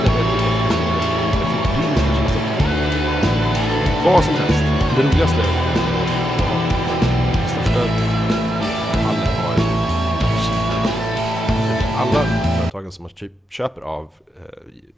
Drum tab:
RD |x-x-x-x-x-x-x-x-|x-x-x-x-x-x-x-x-|x-x-x-x-x-x-x-x-|----------------|
HH |----------------|----------------|----------------|o-o-o-o-o-o-o-o-|
SD |----o------oo---|----o------oo---|----o------oo---|----o-------o---|
BD |o-------o-o---o-|o-------o-o---o-|o-------o-o---o-|o-------o-o-----|

RD |----------------|
HH |o-o-o-o-o-o-o-o-|
SD |---oo-------o---|
BD |o-------o-o-----|